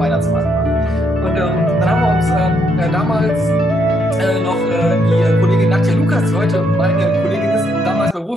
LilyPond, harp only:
\new Staff \with { instrumentName = "Harp" } { \time 4/4 \key a \major \tempo 4 = 148 a16 a,16 a16 a'16 d'16 r16 d'16 a16 a16 r8 a'16 e'16 a16 a16 e16 | a16 a,16 a16 a'16 d'16 r16 d'16 a16 a16 r16 a16 d'16 e'16 r16 cis'16 e16 | a16 a,16 a16 a'16 cis'16 r16 cis'16 a16 a16 r8 a'16 e'16 e'16 a16 e16 | a16 a,16 a16 a'16 cis'16 r16 cis'16 a16 a16 r8 a'16 e'16 e'16 a16 e16 |
gis16 gis,16 gis16 gis'16 cis'16 r16 cis'16 gis16 gis16 r8 gis'16 e'16 e'16 gis16 e16 | }